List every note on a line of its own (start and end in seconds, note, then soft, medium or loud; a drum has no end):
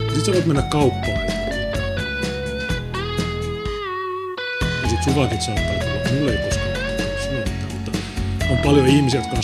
0.00 0.45 A1 medium
0.08 0.31 A3 soft
0.08 0.32 C#4 soft
0.08 0.32 E4 soft
0.08 0.33 A4 medium
0.08 closed hi-hat medium
0.08 shaker medium
0.22 shaker soft
0.32 0.56 A2 medium
0.32 0.56 E3 medium
0.32 0.55 A3 medium
0.32 0.54 C#4 medium
0.32 0.54 E4 medium
0.32 0.39 C#5 medium
0.32 snare loud
0.32 closed hi-hat medium
0.32 shaker medium
0.55 0.77 F#1 medium
0.55 0.78 F#3 soft
0.55 0.78 A3 soft
0.55 0.79 C#4 soft
0.55 0.79 F#4 medium
0.55 1.05 F#5 medium
0.55 kick loud
0.55 closed hi-hat medium
0.55 shaker medium
0.69 snare soft
0.69 shaker soft
0.78 1.01 F#1 medium
0.78 1.03 F#2 medium
0.78 1.03 C#3 medium
0.78 1.03 F#3 medium
0.78 1.03 A3 medium
0.78 1.01 C#4 medium
0.78 1.01 F#4 medium
0.78 closed hi-hat medium
0.78 shaker medium
0.93 shaker soft
1.02 1.14 C#2 medium
1.02 1.25 F#3 soft
1.02 1.26 A3 medium
1.02 1.26 C#4 soft
1.02 1.26 F#4 medium
1.02 1.51 E5 medium
1.02 closed hi-hat medium
1.02 shaker medium
1.16 1.66 F#1 medium
1.16 kick medium
1.16 shaker soft
1.26 1.51 F#2 medium
1.26 1.51 C#3 medium
1.26 1.51 F#3 medium
1.26 1.51 A3 medium
1.26 1.50 C#4 medium
1.26 1.49 F#4 medium
1.26 snare loud
1.26 closed hi-hat medium
1.26 shaker medium
1.41 shaker soft
1.51 1.73 F#3 soft
1.51 1.74 A3 soft
1.51 1.75 C#4 soft
1.51 1.75 F#4 soft
1.51 1.74 D5 medium
1.51 closed hi-hat medium
1.51 shaker medium
1.74 1.95 F#1 medium
1.74 1.98 F#3 medium
1.74 1.98 A3 medium
1.74 1.97 C#4 medium
1.74 1.96 F#4 medium
1.74 1.99 C#5 medium
1.74 kick loud
1.74 closed hi-hat medium
1.74 shaker medium
1.97 2.59 C#2 medium
1.97 2.21 F#3 soft
1.97 2.21 A3 soft
1.97 2.21 C#4 soft
1.97 2.21 F#4 soft
1.97 2.68 B4 medium
1.97 closed hi-hat medium
1.97 shaker medium
2.21 2.46 F#2 medium
2.21 2.46 C#3 medium
2.21 2.46 F#3 medium
2.21 2.45 A3 medium
2.21 2.45 C#4 medium
2.21 2.43 F#4 medium
2.21 snare loud
2.21 closed hi-hat medium
2.21 shaker medium
2.45 2.68 F#3 soft
2.45 2.68 A3 soft
2.45 2.69 C#4 medium
2.45 2.69 F#4 medium
2.45 closed hi-hat medium
2.45 shaker medium
2.58 snare soft
2.58 shaker soft
2.67 3.50 E1 loud
2.67 2.93 E2 medium
2.67 2.93 B2 medium
2.67 2.93 E3 medium
2.67 2.93 G#3 medium
2.67 2.92 B3 medium
2.67 2.91 G#4 medium
2.67 2.76 B4 medium
2.67 kick loud
2.67 closed hi-hat medium
2.67 shaker medium
2.92 3.16 E3 soft
2.92 3.17 G#3 soft
2.92 3.17 B3 medium
2.92 3.17 G#4 medium
2.92 3.88 G#4 medium
2.92 closed hi-hat medium
2.92 shaker medium
3.17 3.41 E2 medium
3.17 3.42 B2 medium
3.17 3.42 E3 medium
3.17 3.41 G#3 medium
3.17 3.40 B3 medium
3.17 3.39 G#4 medium
3.17 snare loud
3.17 closed hi-hat medium
3.17 shaker medium
3.41 3.66 E3 soft
3.41 3.66 G#3 soft
3.41 3.66 B3 soft
3.41 3.65 G#4 medium
3.41 closed hi-hat medium
3.41 shaker medium
3.54 shaker soft
3.65 kick loud
3.65 crash medium
3.88 4.33 F#4 medium
4.38 4.60 B4 medium
4.61 4.81 E1 loud
4.61 4.85 E2 medium
4.61 4.85 B2 medium
4.61 4.85 E3 medium
4.61 4.85 G#3 medium
4.61 4.84 B3 medium
4.61 4.83 F#4 medium
4.61 4.84 B4 medium
4.61 kick loud
4.61 crash loud
4.61 shaker medium
4.84 5.45 E2 medium
4.84 5.06 E3 soft
4.84 5.07 G#3 soft
4.84 5.08 B3 medium
4.84 5.08 F#4 medium
4.84 5.08 G#5 medium
4.84 ride medium
4.84 shaker medium
5.07 5.32 E3 medium
5.07 5.31 G#3 medium
5.07 5.30 B3 medium
5.07 5.29 F#4 medium
5.07 5.31 F#5 medium
5.07 snare loud
5.07 ride loud
5.07 shaker medium
5.31 5.55 E3 soft
5.31 5.55 G#3 medium
5.31 5.56 B3 medium
5.31 5.55 F#4 medium
5.31 5.57 F#5 loud
5.31 ride medium
5.31 shaker medium
5.56 6.17 E1 loud
5.56 5.80 E2 medium
5.56 5.80 B2 medium
5.56 5.80 E3 medium
5.56 5.80 G#3 medium
5.56 5.79 B3 medium
5.56 5.78 F#4 medium
5.56 5.81 E5 medium
5.56 kick loud
5.56 ride loud
5.56 shaker medium
5.79 6.01 E3 soft
5.79 6.02 G#3 soft
5.79 6.02 B3 soft
5.79 6.03 F#4 medium
5.79 6.25 C#5 medium
5.79 ride medium
5.79 shaker medium
6.02 6.27 E3 medium
6.02 6.26 G#3 medium
6.02 6.25 B3 medium
6.02 6.24 F#4 medium
6.02 snare loud
6.02 ride loud
6.02 shaker medium
6.25 6.38 C#2 medium
6.25 6.50 E3 soft
6.25 6.50 G#3 medium
6.25 6.50 B3 medium
6.25 6.50 F#4 medium
6.25 6.52 D5 medium
6.25 kick medium
6.25 ride medium
6.25 shaker medium
6.41 snare soft
6.49 7.31 F#1 loud
6.49 6.74 F#2 medium
6.49 6.74 C#3 medium
6.49 6.74 F#3 medium
6.49 6.74 A3 medium
6.49 6.73 C#4 medium
6.49 6.72 F#4 medium
6.49 6.75 C#5 medium
6.49 kick loud
6.49 ride loud
6.49 shaker loud
6.73 6.96 F#3 medium
6.73 6.97 A3 soft
6.73 6.98 C#4 medium
6.73 6.98 F#4 medium
6.73 7.43 C#5 medium
6.73 ride medium
6.73 shaker medium
6.88 snare soft
6.97 7.22 F#3 medium
6.97 7.22 A3 medium
6.97 7.21 C#4 medium
6.97 7.20 F#4 medium
6.97 snare loud
6.97 ride loud
6.97 shaker loud
7.21 7.44 F#3 soft
7.21 7.44 A3 soft
7.21 7.45 C#4 medium
7.21 7.45 F#4 medium
7.21 ride medium
7.21 shaker medium
7.45 8.06 F#1 loud
7.45 7.69 F#2 medium
7.45 7.69 C#3 medium
7.45 7.69 F#3 loud
7.45 7.70 A3 medium
7.45 7.69 C#4 medium
7.45 7.68 F#4 loud
7.45 kick loud
7.45 ride loud
7.45 shaker medium
7.69 7.91 F#3 soft
7.69 7.92 A3 medium
7.69 7.93 C#4 medium
7.69 7.93 F#4 medium
7.69 ride medium
7.69 shaker medium
7.92 8.17 F#3 medium
7.92 8.16 A3 medium
7.92 8.16 C#4 medium
7.92 8.15 F#4 medium
7.92 snare loud
7.92 ride loud
7.92 shaker loud
8.16 8.37 F#1 medium
8.16 8.40 F#3 soft
8.16 8.39 A3 medium
8.16 8.40 C#4 medium
8.16 8.40 F#4 medium
8.16 kick medium
8.16 ride medium
8.16 shaker medium
8.40 8.61 E1 loud
8.40 8.64 E3 medium
8.40 8.64 A3 medium
8.40 8.64 C#4 medium
8.40 8.62 E4 medium
8.40 8.65 E5 loud
8.40 kick loud
8.40 ride loud
8.40 shaker loud
8.63 9.24 E2 medium
8.63 8.87 A3 medium
8.63 8.88 C#4 medium
8.63 8.87 E4 medium
8.63 9.13 G#5 loud
8.63 ride medium
8.63 shaker medium
8.77 snare soft
8.87 9.11 E3 medium
8.87 9.11 A3 medium
8.87 9.10 C#4 medium
8.87 9.09 E4 medium
8.87 snare loud
8.87 ride loud
8.87 shaker loud
9.10 9.33 A3 soft
9.10 9.33 C#4 soft
9.10 9.34 E4 medium
9.10 9.41 F#5 loud
9.10 ride medium
9.10 shaker medium
9.33 9.41 E1 loud
9.33 9.41 E3 medium
9.33 9.41 A3 medium
9.33 9.41 C#4 medium
9.33 9.41 E4 medium
9.33 kick loud
9.33 ride loud
9.33 shaker loud